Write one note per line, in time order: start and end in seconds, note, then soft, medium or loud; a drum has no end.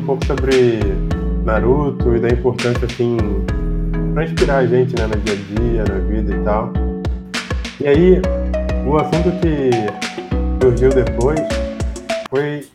0.22 kick loud
0.22 snare medium
0.38 kick medium
0.38 cross-stick loud
0.52 snare loud
0.52 clap medium
0.81 1.06 E1 medium
0.81 0.96 E3 medium
0.81 0.96 B3 medium
0.81 0.96 D#4 medium
0.81 0.97 G#4 medium
0.81 kick loud
1.11 1.82 A1 loud
1.11 1.52 F#3 medium
1.11 1.53 C#4 medium
1.11 1.53 E4 medium
1.11 1.53 A4 loud
1.11 kick loud
1.56 1.97 F#3 medium
1.56 1.97 C#4 medium
1.56 1.97 E4 medium
1.56 1.97 A4 medium
2.00 2.13 B1 medium
2.00 2.27 F#3 medium
2.00 2.27 C#4 medium
2.00 2.28 E4 medium
2.00 2.28 A4 medium
2.30 kick medium
2.59 snare loud
2.59 clap medium
2.75 kick medium
2.75 cross-stick loud
2.89 snare medium
3.19 3.44 A1 medium
3.19 3.34 F#3 medium
3.19 3.34 C#4 medium
3.19 3.34 E4 medium
3.19 3.34 A4 medium
3.19 kick medium
3.48 4.20 E1 loud
3.48 3.90 E3 medium
3.48 3.90 B3 medium
3.48 3.90 D#4 medium
3.48 3.90 G#4 loud
3.48 kick loud
3.94 4.34 E3 medium
3.94 4.34 B3 medium
3.94 4.34 D#4 medium
3.94 4.34 G#4 medium
4.37 4.51 F#1 medium
4.37 4.65 E3 medium
4.37 4.65 B3 medium
4.37 4.65 D#4 medium
4.37 4.65 G#4 medium
4.37 snare loud
4.37 clap medium
4.97 kick loud
4.97 snare medium
5.13 kick medium
5.13 cross-stick loud
5.27 snare loud
5.27 clap medium
5.56 5.81 E1 medium
5.56 5.71 E3 medium
5.56 5.72 B3 medium
5.56 5.72 D#4 medium
5.56 5.72 G#4 medium
5.56 kick medium
5.86 6.58 A1 loud
5.86 6.28 F#3 medium
5.86 6.28 C#4 medium
5.86 6.28 E4 medium
5.86 6.28 A4 loud
5.86 kick loud
6.31 6.72 F#3 medium
6.31 6.72 C#4 medium
6.31 6.72 E4 medium
6.31 6.72 A4 medium
6.75 6.88 B1 loud
6.75 7.03 F#3 medium
6.75 7.03 C#4 medium
6.75 7.03 E4 medium
6.75 7.03 A4 medium
7.05 kick medium
7.34 snare loud
7.34 clap medium
7.50 kick medium
7.50 cross-stick loud
7.65 snare medium
7.94 8.19 A1 medium
7.94 8.09 F#3 medium
7.94 8.09 C#4 medium
7.94 8.09 E4 medium
7.94 8.09 A4 medium
7.94 kick medium
8.23 8.95 B1 loud
8.23 8.65 F#3 medium
8.23 8.65 C#4 medium
8.23 8.66 D#4 medium
8.23 8.66 B4 loud
8.23 8.35 C#5 loud
8.23 kick loud
8.54 8.65 D#5 medium
8.69 9.09 F#3 medium
8.69 9.09 C#4 medium
8.69 9.10 D#4 medium
8.69 9.10 B4 medium
8.69 8.79 D#5 medium
8.69 kick medium
8.99 9.09 F#5 medium
9.12 9.26 C#2 medium
9.12 9.40 F#3 medium
9.12 9.40 C#4 medium
9.12 9.40 D#4 medium
9.12 9.40 B4 medium
9.12 9.25 D#5 medium
9.12 kick medium
9.12 snare loud
9.12 clap medium
9.12 high bongo medium
9.12 low bongo medium
9.42 kick medium
9.58 high bongo medium
9.72 9.84 F#5 medium
9.72 snare medium
9.88 cross-stick loud
10.02 snare loud
10.02 clap medium
10.18 high bongo medium
10.31 10.57 B1 medium
10.31 10.47 F#3 medium
10.31 10.47 C#4 medium
10.31 10.47 D#4 medium
10.31 10.47 B4 medium
10.31 high bongo medium
10.31 low bongo medium
10.61 11.33 A1 loud
10.61 11.03 A3 medium
10.61 11.03 C#4 medium
10.61 11.03 E4 medium
10.61 10.73 B4 loud
10.61 11.03 C#5 loud
10.61 kick loud
10.61 closed hi-hat medium
10.77 closed hi-hat medium
10.91 11.03 C#5 medium
10.91 closed hi-hat medium
11.07 11.47 A3 medium
11.07 11.47 C#4 medium
11.07 11.47 E4 medium
11.07 11.17 C#5 medium
11.07 11.47 C#5 medium
11.07 kick medium
11.21 closed hi-hat medium
11.37 11.47 E5 medium
11.37 closed hi-hat medium
11.50 11.64 B1 medium
11.50 11.78 A3 medium
11.50 11.78 C#4 medium
11.50 11.78 E4 medium
11.50 11.62 C#5 medium
11.50 11.78 C#5 medium
11.50 snare loud
11.50 clap medium
11.50 closed hi-hat medium
11.50 high bongo medium
11.50 low bongo medium
11.80 kick medium
11.80 closed hi-hat medium
11.96 closed hi-hat medium
11.96 high bongo medium
12.10 12.21 E5 medium
12.10 snare loud
12.10 clap medium
12.10 closed hi-hat medium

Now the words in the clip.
um pouco sobre Naruto e da importância, assim, pra inspirar a gente, né, no dia a dia, na vida e tal. E aí, o assunto que surgiu depois foi.